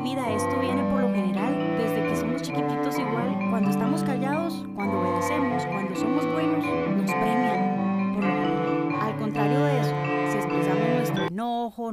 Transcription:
0.00 0.21 A2 medium
0.00 0.16 C4 medium
0.24 0.89 G2 medium
0.24 0.70 F3 medium
0.24 0.61 B3 medium
0.69 1.39 G3 loud
0.69 1.07 B3 medium
0.93 1.14 E3 medium
1.15 1.34 C4 medium
1.37 2.02 A2 medium
1.37 2.50 E3 loud
1.37 1.56 D4 medium
1.60 1.79 E4 medium
1.82 2.01 D4 medium
2.05 2.27 E2 medium
2.05 2.42 C4 medium
2.50 3.15 D3 medium
2.50 2.98 D3 medium
2.50 2.87 C4 medium
2.95 3.20 F3 medium
2.95 3.33 B3 medium
3.18 3.40 A2 medium
3.18 4.56 G3 loud
3.41 3.60 C4 medium
3.63 4.29 D3 loud
3.63 3.83 D4 medium
3.87 4.06 E4 medium
4.09 4.29 D4 medium
4.33 4.55 A2 medium
4.33 4.71 C4 medium
4.80 5.45 G2 medium
4.80 5.91 F3 medium
4.80 5.18 B3 medium
5.26 5.64 B3 medium
5.49 5.70 D3 medium
5.72 5.91 C4 medium
5.94 6.59 A2 medium
5.94 6.59 E3 loud
5.94 6.13 D4 medium
6.18 6.36 E4 medium
6.41 6.59 D4 medium
6.63 6.84 E2 medium
6.63 6.87 E3 loud
6.63 7.00 C4 medium
6.86 7.10 G3 loud
7.08 7.72 D3 loud
7.08 7.54 F3 loud
7.08 7.45 C4 medium
7.53 8.21 G3 loud
7.53 7.91 B3 medium
7.76 7.97 A2 loud
7.99 8.18 C4 medium
8.21 8.86 D3 loud
8.21 8.45 F3 loud
8.21 8.41 D4 loud
8.44 8.90 E3 loud
8.44 8.63 E4 medium
8.67 8.86 D4 medium
8.90 9.11 A2 loud
8.90 9.33 D3 medium
8.90 9.28 C4 medium
9.36 10.00 D3 loud
9.36 9.84 D3 medium
9.36 9.73 D4 medium
9.82 10.49 F3 loud
9.82 10.01 A4 medium
10.04 10.47 D3 loud
10.04 10.41 D4 medium
10.49 11.19 D3 loud
10.49 11.13 E3 loud
10.49 10.68 D4 medium
10.72 11.09 F5 medium
11.11 11.19 G3 medium
11.17 11.28 A2 loud
11.17 11.28 F3 loud
11.17 11.28 G4 medium

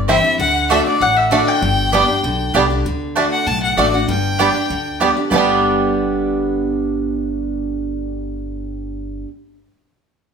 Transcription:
0.00 0.18 G1 medium
0.00 0.37 G2 loud
0.08 0.24 E3 medium
0.08 0.24 G3 medium
0.08 0.16 G3 medium
0.08 0.17 C4 medium
0.08 0.16 C4 medium
0.08 0.24 C4 loud
0.08 0.18 E4 medium
0.08 0.16 E4 medium
0.08 0.23 E4 loud
0.08 0.18 C5 loud
0.08 0.37 E5 medium
0.08 0.38 E5 medium
0.08 0.18 G5 loud
0.24 0.39 C4 medium
0.24 0.39 E4 medium
0.39 0.80 D2 loud
0.39 0.69 D3 loud
0.39 0.68 F#5 loud
0.39 0.69 F#5 medium
0.70 0.85 D3 medium
0.70 0.79 A3 medium
0.70 0.86 A3 loud
0.70 0.78 A3 medium
0.70 0.86 D4 loud
0.70 0.78 D4 medium
0.70 0.79 F#4 loud
0.70 0.85 F#4 loud
0.70 0.80 D5 medium
0.70 0.85 E5 medium
0.70 0.80 F#5 loud
0.86 1.01 D4 medium
0.86 1.00 F#4 medium
0.86 1.02 D5 medium
1.01 1.41 A1 medium
1.01 1.60 A2 medium
1.01 1.18 F#5 medium
1.17 1.31 E5 medium
1.17 1.32 E5 medium
1.31 1.61 D3 medium
1.31 1.41 A3 medium
1.31 1.61 A3 loud
1.31 1.39 A3 medium
1.31 1.61 D4 loud
1.31 1.39 D4 medium
1.31 1.41 F#4 medium
1.31 1.61 F#4 loud
1.31 1.41 D5 medium
1.31 1.49 D5 medium
1.31 1.48 D5 medium
1.31 1.41 F#5 loud
1.48 2.55 G5 medium
1.62 2.03 G1 loud
1.62 2.21 G2 medium
1.92 2.08 G3 medium
1.92 2.01 G3 medium
1.92 2.02 B3 medium
1.92 2.08 B3 loud
1.92 2.01 B3 medium
1.92 2.09 D4 medium
1.92 2.01 D4 medium
1.92 2.02 G4 loud
1.92 2.07 G4 loud
1.92 2.02 D5 loud
1.92 2.03 G5 loud
2.08 2.24 D4 soft
2.08 2.23 G4 medium
2.23 2.50 B1 medium
2.23 2.83 D3 medium
2.54 2.81 C2 medium
2.54 2.69 G3 medium
2.54 2.62 G3 medium
2.54 2.64 B3 medium
2.54 2.70 B3 loud
2.54 2.62 B3 medium
2.54 2.70 D4 loud
2.54 2.62 D4 medium
2.54 2.64 G4 medium
2.54 2.69 G4 loud
2.54 2.64 D5 loud
2.54 2.64 G5 medium
2.70 2.85 D4 medium
2.70 2.85 G4 medium
2.85 3.26 D2 medium
2.85 3.15 D3 medium
3.15 3.45 D3 medium
3.15 3.25 A3 medium
3.15 3.46 A3 medium
3.15 3.23 A3 medium
3.15 3.24 D4 medium
3.15 3.46 D4 medium
3.15 3.25 F#4 medium
3.15 3.46 F#4 medium
3.15 3.25 D5 loud
3.15 3.26 F#5 medium
3.32 3.49 F#5 loud
3.47 3.73 B1 medium
3.47 4.06 A2 medium
3.47 3.62 A5 loud
3.63 3.79 F#5 medium
3.77 4.04 A1 medium
3.77 3.93 D3 medium
3.77 3.86 A3 medium
3.77 3.93 A3 medium
3.77 3.85 A3 medium
3.77 3.93 D4 loud
3.77 3.85 D4 medium
3.77 3.87 F#4 medium
3.77 3.92 F#4 loud
3.77 3.87 D5 loud
3.77 3.96 D5 medium
3.77 3.87 F#5 medium
3.94 4.08 D4 soft
3.94 4.08 F#4 medium
3.94 4.09 F#5 medium
4.08 4.49 G1 loud
4.08 4.67 G2 loud
4.08 4.97 G5 medium
4.39 4.54 G3 loud
4.39 4.47 G3 medium
4.39 4.48 B3 medium
4.39 4.55 B3 medium
4.39 4.47 B3 medium
4.39 4.55 D4 loud
4.39 4.47 D4 medium
4.39 4.48 G4 medium
4.39 4.54 G4 loud
4.39 4.48 D5 loud
4.39 4.49 G5 loud
4.55 4.70 D4 soft
4.55 4.69 G4 medium
4.70 5.10 D2 medium
4.70 5.29 D3 medium
5.00 5.16 G3 medium
5.00 5.08 G3 medium
5.00 5.10 B3 medium
5.00 5.16 B3 medium
5.00 5.08 B3 medium
5.00 5.16 D4 medium
5.00 5.08 D4 medium
5.00 5.10 G4 medium
5.00 5.15 G4 medium
5.00 5.10 D5 medium
5.00 5.10 G5 loud
5.17 5.32 D4 soft
5.17 5.31 G4 medium
5.30 9.23 G1 loud
5.30 9.27 G2 medium
5.30 9.28 D3 medium
5.30 9.24 G3 medium
5.30 9.28 G3 medium
5.30 9.27 B3 medium
5.30 9.28 B3 medium
5.30 9.25 B3 medium
5.30 9.28 D4 medium
5.30 9.27 G4 medium
5.30 9.29 G4 loud
5.30 9.28 D5 medium
5.30 9.28 G5 medium
5.36 9.26 D4 medium
5.36 9.27 G4 medium

